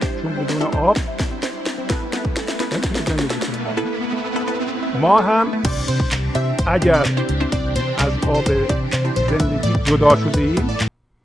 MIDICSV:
0, 0, Header, 1, 8, 480
1, 0, Start_track
1, 0, Key_signature, 0, "major"
1, 0, Tempo, 468750
1, 23, Time_signature, 4, 2, 24, 8
1, 11140, End_track
2, 0, Start_track
2, 0, Title_t, "Digital synth lead"
2, 0, Program_c, 0, 84
2, 5781, Note_on_c, 0, 74, 101
2, 5991, Note_off_c, 0, 74, 0
2, 6022, Note_on_c, 0, 72, 89
2, 6231, Note_off_c, 0, 72, 0
2, 6502, Note_on_c, 0, 76, 91
2, 6711, Note_off_c, 0, 76, 0
2, 6743, Note_on_c, 0, 72, 84
2, 6847, Note_off_c, 0, 72, 0
2, 7102, Note_on_c, 0, 74, 85
2, 7207, Note_off_c, 0, 74, 0
2, 7703, Note_on_c, 0, 74, 103
2, 7912, Note_off_c, 0, 74, 0
2, 7942, Note_on_c, 0, 72, 83
2, 8151, Note_off_c, 0, 72, 0
2, 8183, Note_on_c, 0, 74, 83
2, 8287, Note_off_c, 0, 74, 0
2, 8543, Note_on_c, 0, 72, 78
2, 8647, Note_off_c, 0, 72, 0
2, 8663, Note_on_c, 0, 72, 88
2, 8872, Note_off_c, 0, 72, 0
2, 8903, Note_on_c, 0, 74, 79
2, 9007, Note_off_c, 0, 74, 0
2, 9142, Note_on_c, 0, 72, 82
2, 9247, Note_off_c, 0, 72, 0
2, 9381, Note_on_c, 0, 72, 82
2, 9487, Note_off_c, 0, 72, 0
2, 9621, Note_on_c, 0, 76, 101
2, 9831, Note_off_c, 0, 76, 0
2, 9862, Note_on_c, 0, 74, 93
2, 10071, Note_off_c, 0, 74, 0
2, 10342, Note_on_c, 0, 76, 93
2, 10551, Note_off_c, 0, 76, 0
2, 10582, Note_on_c, 0, 71, 84
2, 10687, Note_off_c, 0, 71, 0
2, 10942, Note_on_c, 0, 74, 87
2, 11047, Note_off_c, 0, 74, 0
2, 11140, End_track
3, 0, Start_track
3, 0, Title_t, "Synth pluck"
3, 0, Program_c, 1, 84
3, 19, Note_on_c, 1, 62, 89
3, 21, Note_on_c, 1, 64, 82
3, 23, Note_on_c, 1, 67, 86
3, 25, Note_on_c, 1, 72, 103
3, 435, Note_off_c, 1, 62, 0
3, 436, Note_off_c, 1, 64, 0
3, 437, Note_off_c, 1, 67, 0
3, 438, Note_off_c, 1, 72, 0
3, 620, Note_on_c, 1, 62, 88
3, 621, Note_on_c, 1, 64, 81
3, 623, Note_on_c, 1, 67, 84
3, 625, Note_on_c, 1, 69, 104
3, 704, Note_off_c, 1, 62, 0
3, 705, Note_off_c, 1, 64, 0
3, 706, Note_off_c, 1, 67, 0
3, 707, Note_off_c, 1, 69, 0
3, 740, Note_on_c, 1, 62, 88
3, 741, Note_on_c, 1, 64, 80
3, 743, Note_on_c, 1, 67, 79
3, 745, Note_on_c, 1, 72, 100
3, 1404, Note_off_c, 1, 62, 0
3, 1405, Note_off_c, 1, 64, 0
3, 1406, Note_off_c, 1, 67, 0
3, 1406, Note_off_c, 1, 72, 0
3, 1940, Note_on_c, 1, 59, 93
3, 1942, Note_on_c, 1, 64, 83
3, 1944, Note_on_c, 1, 69, 83
3, 1945, Note_on_c, 1, 71, 101
3, 2107, Note_off_c, 1, 59, 0
3, 2108, Note_off_c, 1, 64, 0
3, 2109, Note_off_c, 1, 69, 0
3, 2110, Note_off_c, 1, 71, 0
3, 2180, Note_on_c, 1, 59, 92
3, 2182, Note_on_c, 1, 64, 82
3, 2184, Note_on_c, 1, 69, 82
3, 2185, Note_on_c, 1, 71, 100
3, 2512, Note_off_c, 1, 59, 0
3, 2513, Note_off_c, 1, 64, 0
3, 2514, Note_off_c, 1, 69, 0
3, 2515, Note_off_c, 1, 71, 0
3, 2660, Note_on_c, 1, 59, 94
3, 2662, Note_on_c, 1, 64, 82
3, 2664, Note_on_c, 1, 69, 81
3, 2665, Note_on_c, 1, 71, 99
3, 3324, Note_off_c, 1, 59, 0
3, 3325, Note_off_c, 1, 64, 0
3, 3326, Note_off_c, 1, 69, 0
3, 3326, Note_off_c, 1, 71, 0
3, 3860, Note_on_c, 1, 59, 93
3, 3862, Note_on_c, 1, 64, 87
3, 3863, Note_on_c, 1, 69, 87
3, 3865, Note_on_c, 1, 71, 104
3, 4275, Note_off_c, 1, 59, 0
3, 4276, Note_off_c, 1, 64, 0
3, 4277, Note_off_c, 1, 69, 0
3, 4278, Note_off_c, 1, 71, 0
3, 4459, Note_on_c, 1, 59, 95
3, 4461, Note_on_c, 1, 64, 85
3, 4463, Note_on_c, 1, 69, 83
3, 4465, Note_on_c, 1, 71, 100
3, 4544, Note_off_c, 1, 59, 0
3, 4545, Note_off_c, 1, 64, 0
3, 4546, Note_off_c, 1, 69, 0
3, 4546, Note_off_c, 1, 71, 0
3, 4580, Note_on_c, 1, 59, 92
3, 4582, Note_on_c, 1, 64, 82
3, 4583, Note_on_c, 1, 69, 82
3, 4585, Note_on_c, 1, 71, 104
3, 5244, Note_off_c, 1, 59, 0
3, 5245, Note_off_c, 1, 64, 0
3, 5245, Note_off_c, 1, 69, 0
3, 5246, Note_off_c, 1, 71, 0
3, 5780, Note_on_c, 1, 60, 77
3, 5781, Note_on_c, 1, 62, 69
3, 5783, Note_on_c, 1, 64, 71
3, 5784, Note_on_c, 1, 67, 76
3, 5785, Note_on_c, 1, 72, 90
3, 6278, Note_off_c, 1, 60, 0
3, 6279, Note_off_c, 1, 62, 0
3, 6280, Note_off_c, 1, 64, 0
3, 6280, Note_off_c, 1, 67, 0
3, 6281, Note_off_c, 1, 72, 0
3, 6500, Note_on_c, 1, 60, 77
3, 6501, Note_on_c, 1, 62, 72
3, 6503, Note_on_c, 1, 64, 69
3, 6504, Note_on_c, 1, 67, 69
3, 6506, Note_on_c, 1, 72, 87
3, 6833, Note_off_c, 1, 60, 0
3, 6833, Note_off_c, 1, 62, 0
3, 6834, Note_off_c, 1, 64, 0
3, 6834, Note_off_c, 1, 67, 0
3, 6836, Note_off_c, 1, 72, 0
3, 6981, Note_on_c, 1, 60, 80
3, 6982, Note_on_c, 1, 62, 74
3, 6983, Note_on_c, 1, 64, 74
3, 6984, Note_on_c, 1, 67, 74
3, 6985, Note_on_c, 1, 72, 88
3, 7230, Note_off_c, 1, 60, 0
3, 7231, Note_off_c, 1, 62, 0
3, 7231, Note_off_c, 1, 64, 0
3, 7232, Note_off_c, 1, 67, 0
3, 7233, Note_off_c, 1, 72, 0
3, 7340, Note_on_c, 1, 60, 95
3, 7341, Note_on_c, 1, 62, 87
3, 7343, Note_on_c, 1, 64, 88
3, 7344, Note_on_c, 1, 67, 89
3, 7345, Note_on_c, 1, 72, 105
3, 7507, Note_off_c, 1, 60, 0
3, 7508, Note_off_c, 1, 62, 0
3, 7508, Note_off_c, 1, 64, 0
3, 7509, Note_off_c, 1, 67, 0
3, 7510, Note_off_c, 1, 72, 0
3, 7580, Note_on_c, 1, 60, 85
3, 7582, Note_on_c, 1, 62, 75
3, 7583, Note_on_c, 1, 64, 77
3, 7584, Note_on_c, 1, 67, 75
3, 7585, Note_on_c, 1, 72, 89
3, 7664, Note_off_c, 1, 60, 0
3, 7665, Note_off_c, 1, 62, 0
3, 7666, Note_off_c, 1, 64, 0
3, 7666, Note_off_c, 1, 67, 0
3, 7667, Note_off_c, 1, 72, 0
3, 7700, Note_on_c, 1, 60, 78
3, 7702, Note_on_c, 1, 62, 75
3, 7703, Note_on_c, 1, 64, 73
3, 7704, Note_on_c, 1, 67, 71
3, 7706, Note_on_c, 1, 72, 87
3, 8198, Note_off_c, 1, 60, 0
3, 8199, Note_off_c, 1, 62, 0
3, 8200, Note_off_c, 1, 64, 0
3, 8200, Note_off_c, 1, 67, 0
3, 8201, Note_off_c, 1, 72, 0
3, 8420, Note_on_c, 1, 60, 79
3, 8422, Note_on_c, 1, 62, 70
3, 8423, Note_on_c, 1, 64, 75
3, 8424, Note_on_c, 1, 67, 72
3, 8425, Note_on_c, 1, 72, 83
3, 8753, Note_off_c, 1, 60, 0
3, 8753, Note_off_c, 1, 62, 0
3, 8754, Note_off_c, 1, 64, 0
3, 8755, Note_off_c, 1, 67, 0
3, 8755, Note_off_c, 1, 72, 0
3, 8901, Note_on_c, 1, 60, 82
3, 8902, Note_on_c, 1, 62, 72
3, 8903, Note_on_c, 1, 64, 72
3, 8905, Note_on_c, 1, 67, 72
3, 8906, Note_on_c, 1, 72, 88
3, 9150, Note_off_c, 1, 60, 0
3, 9151, Note_off_c, 1, 62, 0
3, 9152, Note_off_c, 1, 64, 0
3, 9152, Note_off_c, 1, 67, 0
3, 9153, Note_off_c, 1, 72, 0
3, 9261, Note_on_c, 1, 60, 80
3, 9262, Note_on_c, 1, 62, 73
3, 9263, Note_on_c, 1, 64, 73
3, 9264, Note_on_c, 1, 67, 71
3, 9266, Note_on_c, 1, 72, 90
3, 9427, Note_off_c, 1, 60, 0
3, 9428, Note_off_c, 1, 62, 0
3, 9428, Note_off_c, 1, 64, 0
3, 9429, Note_off_c, 1, 67, 0
3, 9430, Note_off_c, 1, 72, 0
3, 9501, Note_on_c, 1, 60, 81
3, 9503, Note_on_c, 1, 62, 75
3, 9504, Note_on_c, 1, 64, 73
3, 9505, Note_on_c, 1, 67, 75
3, 9507, Note_on_c, 1, 74, 89
3, 9585, Note_off_c, 1, 60, 0
3, 9585, Note_off_c, 1, 62, 0
3, 9586, Note_off_c, 1, 64, 0
3, 9587, Note_off_c, 1, 67, 0
3, 9587, Note_off_c, 1, 74, 0
3, 9621, Note_on_c, 1, 57, 78
3, 9622, Note_on_c, 1, 59, 74
3, 9624, Note_on_c, 1, 64, 74
3, 9625, Note_on_c, 1, 69, 73
3, 9626, Note_on_c, 1, 71, 87
3, 10119, Note_off_c, 1, 57, 0
3, 10119, Note_off_c, 1, 59, 0
3, 10120, Note_off_c, 1, 64, 0
3, 10121, Note_off_c, 1, 69, 0
3, 10121, Note_off_c, 1, 71, 0
3, 10340, Note_on_c, 1, 57, 77
3, 10341, Note_on_c, 1, 59, 72
3, 10343, Note_on_c, 1, 64, 74
3, 10344, Note_on_c, 1, 69, 70
3, 10345, Note_on_c, 1, 71, 87
3, 10673, Note_off_c, 1, 57, 0
3, 10673, Note_off_c, 1, 59, 0
3, 10674, Note_off_c, 1, 64, 0
3, 10675, Note_off_c, 1, 69, 0
3, 10675, Note_off_c, 1, 71, 0
3, 10821, Note_on_c, 1, 57, 80
3, 10822, Note_on_c, 1, 59, 74
3, 10824, Note_on_c, 1, 64, 73
3, 10825, Note_on_c, 1, 69, 77
3, 10826, Note_on_c, 1, 71, 87
3, 11070, Note_off_c, 1, 57, 0
3, 11071, Note_off_c, 1, 59, 0
3, 11072, Note_off_c, 1, 64, 0
3, 11072, Note_off_c, 1, 69, 0
3, 11073, Note_off_c, 1, 71, 0
3, 11140, End_track
4, 0, Start_track
4, 0, Title_t, "Synth arpeggio sound"
4, 0, Program_c, 2, 84
4, 23, Note_on_c, 2, 72, 94
4, 118, Note_off_c, 2, 72, 0
4, 262, Note_on_c, 2, 62, 76
4, 358, Note_off_c, 2, 62, 0
4, 382, Note_on_c, 2, 60, 92
4, 478, Note_off_c, 2, 60, 0
4, 502, Note_on_c, 2, 72, 78
4, 598, Note_off_c, 2, 72, 0
4, 622, Note_on_c, 2, 64, 77
4, 718, Note_off_c, 2, 64, 0
4, 862, Note_on_c, 2, 60, 71
4, 958, Note_off_c, 2, 60, 0
4, 1102, Note_on_c, 2, 64, 92
4, 1198, Note_off_c, 2, 64, 0
4, 1222, Note_on_c, 2, 62, 77
4, 1318, Note_off_c, 2, 62, 0
4, 1342, Note_on_c, 2, 60, 75
4, 1438, Note_off_c, 2, 60, 0
4, 1462, Note_on_c, 2, 72, 94
4, 1558, Note_off_c, 2, 72, 0
4, 1822, Note_on_c, 2, 60, 90
4, 1918, Note_off_c, 2, 60, 0
4, 1942, Note_on_c, 2, 69, 96
4, 2038, Note_off_c, 2, 69, 0
4, 2182, Note_on_c, 2, 59, 75
4, 2278, Note_off_c, 2, 59, 0
4, 2302, Note_on_c, 2, 57, 93
4, 2398, Note_off_c, 2, 57, 0
4, 2422, Note_on_c, 2, 69, 80
4, 2518, Note_off_c, 2, 69, 0
4, 2542, Note_on_c, 2, 64, 75
4, 2638, Note_off_c, 2, 64, 0
4, 2782, Note_on_c, 2, 57, 70
4, 2878, Note_off_c, 2, 57, 0
4, 3022, Note_on_c, 2, 64, 94
4, 3118, Note_off_c, 2, 64, 0
4, 3143, Note_on_c, 2, 59, 75
4, 3239, Note_off_c, 2, 59, 0
4, 3262, Note_on_c, 2, 57, 75
4, 3358, Note_off_c, 2, 57, 0
4, 3382, Note_on_c, 2, 69, 99
4, 3478, Note_off_c, 2, 69, 0
4, 3742, Note_on_c, 2, 57, 83
4, 3838, Note_off_c, 2, 57, 0
4, 3863, Note_on_c, 2, 69, 95
4, 3958, Note_off_c, 2, 69, 0
4, 4103, Note_on_c, 2, 59, 79
4, 4199, Note_off_c, 2, 59, 0
4, 4223, Note_on_c, 2, 57, 91
4, 4319, Note_off_c, 2, 57, 0
4, 4343, Note_on_c, 2, 69, 80
4, 4438, Note_off_c, 2, 69, 0
4, 4462, Note_on_c, 2, 64, 78
4, 4558, Note_off_c, 2, 64, 0
4, 4702, Note_on_c, 2, 57, 72
4, 4798, Note_off_c, 2, 57, 0
4, 4942, Note_on_c, 2, 64, 90
4, 5038, Note_off_c, 2, 64, 0
4, 5063, Note_on_c, 2, 59, 81
4, 5158, Note_off_c, 2, 59, 0
4, 5183, Note_on_c, 2, 57, 73
4, 5278, Note_off_c, 2, 57, 0
4, 5302, Note_on_c, 2, 69, 96
4, 5398, Note_off_c, 2, 69, 0
4, 5662, Note_on_c, 2, 57, 93
4, 5758, Note_off_c, 2, 57, 0
4, 11140, End_track
5, 0, Start_track
5, 0, Title_t, "String machine"
5, 0, Program_c, 3, 50
5, 0, Note_on_c, 3, 55, 75
5, 0, Note_on_c, 3, 62, 75
5, 0, Note_on_c, 3, 64, 73
5, 0, Note_on_c, 3, 72, 86
5, 1905, Note_off_c, 3, 55, 0
5, 1905, Note_off_c, 3, 62, 0
5, 1905, Note_off_c, 3, 72, 0
5, 1942, Note_on_c, 3, 71, 91
5, 1943, Note_on_c, 3, 57, 77
5, 1943, Note_on_c, 3, 59, 75
5, 5743, Note_off_c, 3, 64, 0
5, 5744, Note_off_c, 3, 59, 0
5, 5744, Note_off_c, 3, 71, 0
5, 5745, Note_off_c, 3, 57, 0
5, 5781, Note_on_c, 3, 62, 75
5, 5781, Note_on_c, 3, 67, 98
5, 5782, Note_on_c, 3, 52, 82
5, 5782, Note_on_c, 3, 60, 79
5, 9584, Note_off_c, 3, 60, 0
5, 9584, Note_off_c, 3, 62, 0
5, 9584, Note_off_c, 3, 67, 0
5, 9623, Note_on_c, 3, 69, 95
5, 9624, Note_on_c, 3, 57, 78
5, 9624, Note_on_c, 3, 59, 81
5, 11140, Note_off_c, 3, 52, 0
5, 11140, Note_off_c, 3, 57, 0
5, 11140, Note_off_c, 3, 59, 0
5, 11140, Note_off_c, 3, 69, 0
5, 11140, End_track
6, 0, Start_track
6, 0, Title_t, "Fingered electric bass"
6, 0, Program_c, 4, 33
6, 5783, Note_on_c, 4, 36, 118
6, 5939, Note_off_c, 4, 36, 0
6, 6022, Note_on_c, 4, 48, 105
6, 6178, Note_off_c, 4, 48, 0
6, 6262, Note_on_c, 4, 36, 101
6, 6419, Note_off_c, 4, 36, 0
6, 6503, Note_on_c, 4, 48, 107
6, 6659, Note_off_c, 4, 48, 0
6, 6745, Note_on_c, 4, 31, 104
6, 6900, Note_off_c, 4, 31, 0
6, 6983, Note_on_c, 4, 48, 108
6, 7139, Note_off_c, 4, 48, 0
6, 7223, Note_on_c, 4, 48, 105
6, 7379, Note_off_c, 4, 48, 0
6, 7463, Note_on_c, 4, 37, 89
6, 7619, Note_off_c, 4, 37, 0
6, 7702, Note_on_c, 4, 36, 113
6, 7942, Note_on_c, 4, 48, 101
6, 7958, Note_off_c, 4, 36, 0
6, 8098, Note_off_c, 4, 48, 0
6, 8183, Note_on_c, 4, 36, 103
6, 8339, Note_off_c, 4, 36, 0
6, 8423, Note_on_c, 4, 48, 100
6, 8579, Note_off_c, 4, 48, 0
6, 8665, Note_on_c, 4, 31, 96
6, 8820, Note_off_c, 4, 31, 0
6, 8903, Note_on_c, 4, 48, 102
6, 9059, Note_off_c, 4, 48, 0
6, 9144, Note_on_c, 4, 48, 106
6, 9299, Note_off_c, 4, 48, 0
6, 9383, Note_on_c, 4, 34, 95
6, 9539, Note_off_c, 4, 34, 0
6, 9623, Note_on_c, 4, 33, 108
6, 9779, Note_off_c, 4, 33, 0
6, 9863, Note_on_c, 4, 45, 102
6, 10019, Note_off_c, 4, 45, 0
6, 10103, Note_on_c, 4, 33, 106
6, 10259, Note_off_c, 4, 33, 0
6, 10343, Note_on_c, 4, 45, 100
6, 10499, Note_off_c, 4, 45, 0
6, 10585, Note_on_c, 4, 40, 95
6, 10740, Note_off_c, 4, 40, 0
6, 10824, Note_on_c, 4, 45, 110
6, 10980, Note_off_c, 4, 45, 0
6, 11064, Note_on_c, 4, 45, 104
6, 11140, Note_off_c, 4, 45, 0
6, 11140, End_track
7, 0, Start_track
7, 0, Title_t, "Riser"
7, 0, Program_c, 5, 103
7, 0, Note_on_c, 5, 60, 77
7, 4823, Note_off_c, 5, 60, 0
7, 11140, End_track
8, 0, Start_track
8, 0, Title_t, "Drums"
8, 23, Note_on_c, 9, 36, 107
8, 23, Note_on_c, 9, 38, 71
8, 125, Note_off_c, 9, 36, 0
8, 125, Note_off_c, 9, 38, 0
8, 503, Note_on_c, 9, 38, 74
8, 605, Note_off_c, 9, 38, 0
8, 743, Note_on_c, 9, 36, 90
8, 846, Note_off_c, 9, 36, 0
8, 982, Note_on_c, 9, 38, 84
8, 985, Note_on_c, 9, 36, 102
8, 1084, Note_off_c, 9, 38, 0
8, 1087, Note_off_c, 9, 36, 0
8, 1222, Note_on_c, 9, 38, 79
8, 1223, Note_on_c, 9, 36, 93
8, 1325, Note_off_c, 9, 38, 0
8, 1326, Note_off_c, 9, 36, 0
8, 1462, Note_on_c, 9, 38, 83
8, 1565, Note_off_c, 9, 38, 0
8, 1703, Note_on_c, 9, 38, 88
8, 1805, Note_off_c, 9, 38, 0
8, 1942, Note_on_c, 9, 38, 93
8, 1942, Note_on_c, 9, 42, 90
8, 1943, Note_on_c, 9, 36, 103
8, 2045, Note_off_c, 9, 36, 0
8, 2045, Note_off_c, 9, 38, 0
8, 2045, Note_off_c, 9, 42, 0
8, 2183, Note_on_c, 9, 38, 97
8, 2183, Note_on_c, 9, 42, 78
8, 2285, Note_off_c, 9, 38, 0
8, 2285, Note_off_c, 9, 42, 0
8, 2301, Note_on_c, 9, 36, 96
8, 2404, Note_off_c, 9, 36, 0
8, 2422, Note_on_c, 9, 38, 103
8, 2422, Note_on_c, 9, 42, 93
8, 2524, Note_off_c, 9, 38, 0
8, 2525, Note_off_c, 9, 42, 0
8, 2542, Note_on_c, 9, 38, 97
8, 2644, Note_off_c, 9, 38, 0
8, 2662, Note_on_c, 9, 42, 64
8, 2663, Note_on_c, 9, 38, 95
8, 2764, Note_off_c, 9, 42, 0
8, 2765, Note_off_c, 9, 38, 0
8, 2782, Note_on_c, 9, 38, 103
8, 2885, Note_off_c, 9, 38, 0
8, 2902, Note_on_c, 9, 38, 109
8, 2904, Note_on_c, 9, 42, 92
8, 2905, Note_on_c, 9, 36, 103
8, 3005, Note_off_c, 9, 38, 0
8, 3006, Note_off_c, 9, 42, 0
8, 3008, Note_off_c, 9, 36, 0
8, 3023, Note_on_c, 9, 38, 104
8, 3125, Note_off_c, 9, 38, 0
8, 3143, Note_on_c, 9, 36, 97
8, 3143, Note_on_c, 9, 38, 104
8, 3143, Note_on_c, 9, 42, 69
8, 3245, Note_off_c, 9, 38, 0
8, 3246, Note_off_c, 9, 36, 0
8, 3246, Note_off_c, 9, 42, 0
8, 3262, Note_on_c, 9, 38, 107
8, 3365, Note_off_c, 9, 38, 0
8, 3382, Note_on_c, 9, 38, 102
8, 3382, Note_on_c, 9, 42, 94
8, 3484, Note_off_c, 9, 38, 0
8, 3484, Note_off_c, 9, 42, 0
8, 3503, Note_on_c, 9, 38, 104
8, 3605, Note_off_c, 9, 38, 0
8, 3623, Note_on_c, 9, 42, 69
8, 3726, Note_off_c, 9, 42, 0
8, 5782, Note_on_c, 9, 42, 94
8, 5782, Note_on_c, 9, 49, 111
8, 5783, Note_on_c, 9, 36, 117
8, 5885, Note_off_c, 9, 36, 0
8, 5885, Note_off_c, 9, 42, 0
8, 5885, Note_off_c, 9, 49, 0
8, 6023, Note_on_c, 9, 42, 82
8, 6125, Note_off_c, 9, 42, 0
8, 6141, Note_on_c, 9, 36, 104
8, 6243, Note_off_c, 9, 36, 0
8, 6261, Note_on_c, 9, 39, 118
8, 6262, Note_on_c, 9, 42, 97
8, 6364, Note_off_c, 9, 39, 0
8, 6364, Note_off_c, 9, 42, 0
8, 6502, Note_on_c, 9, 42, 70
8, 6604, Note_off_c, 9, 42, 0
8, 6743, Note_on_c, 9, 42, 106
8, 6745, Note_on_c, 9, 36, 110
8, 6846, Note_off_c, 9, 42, 0
8, 6847, Note_off_c, 9, 36, 0
8, 6983, Note_on_c, 9, 36, 103
8, 6983, Note_on_c, 9, 42, 75
8, 7085, Note_off_c, 9, 42, 0
8, 7086, Note_off_c, 9, 36, 0
8, 7221, Note_on_c, 9, 42, 101
8, 7222, Note_on_c, 9, 39, 102
8, 7324, Note_off_c, 9, 39, 0
8, 7324, Note_off_c, 9, 42, 0
8, 7463, Note_on_c, 9, 42, 70
8, 7565, Note_off_c, 9, 42, 0
8, 7703, Note_on_c, 9, 36, 114
8, 7703, Note_on_c, 9, 42, 90
8, 7805, Note_off_c, 9, 36, 0
8, 7805, Note_off_c, 9, 42, 0
8, 7943, Note_on_c, 9, 42, 83
8, 8045, Note_off_c, 9, 42, 0
8, 8182, Note_on_c, 9, 39, 118
8, 8183, Note_on_c, 9, 42, 98
8, 8285, Note_off_c, 9, 39, 0
8, 8285, Note_off_c, 9, 42, 0
8, 8422, Note_on_c, 9, 42, 71
8, 8423, Note_on_c, 9, 36, 93
8, 8524, Note_off_c, 9, 42, 0
8, 8526, Note_off_c, 9, 36, 0
8, 8664, Note_on_c, 9, 42, 102
8, 8665, Note_on_c, 9, 36, 110
8, 8766, Note_off_c, 9, 42, 0
8, 8767, Note_off_c, 9, 36, 0
8, 8903, Note_on_c, 9, 36, 98
8, 8903, Note_on_c, 9, 42, 79
8, 9005, Note_off_c, 9, 42, 0
8, 9006, Note_off_c, 9, 36, 0
8, 9142, Note_on_c, 9, 39, 105
8, 9142, Note_on_c, 9, 42, 96
8, 9244, Note_off_c, 9, 39, 0
8, 9244, Note_off_c, 9, 42, 0
8, 9382, Note_on_c, 9, 42, 69
8, 9485, Note_off_c, 9, 42, 0
8, 9622, Note_on_c, 9, 42, 93
8, 9623, Note_on_c, 9, 36, 117
8, 9725, Note_off_c, 9, 36, 0
8, 9725, Note_off_c, 9, 42, 0
8, 9863, Note_on_c, 9, 42, 82
8, 9965, Note_off_c, 9, 42, 0
8, 9981, Note_on_c, 9, 36, 99
8, 10084, Note_off_c, 9, 36, 0
8, 10103, Note_on_c, 9, 39, 117
8, 10104, Note_on_c, 9, 42, 101
8, 10206, Note_off_c, 9, 39, 0
8, 10206, Note_off_c, 9, 42, 0
8, 10342, Note_on_c, 9, 42, 69
8, 10445, Note_off_c, 9, 42, 0
8, 10585, Note_on_c, 9, 42, 106
8, 10586, Note_on_c, 9, 36, 110
8, 10687, Note_off_c, 9, 42, 0
8, 10688, Note_off_c, 9, 36, 0
8, 10824, Note_on_c, 9, 36, 102
8, 10824, Note_on_c, 9, 42, 75
8, 10926, Note_off_c, 9, 36, 0
8, 10926, Note_off_c, 9, 42, 0
8, 11063, Note_on_c, 9, 39, 109
8, 11063, Note_on_c, 9, 42, 99
8, 11140, Note_off_c, 9, 39, 0
8, 11140, Note_off_c, 9, 42, 0
8, 11140, End_track
0, 0, End_of_file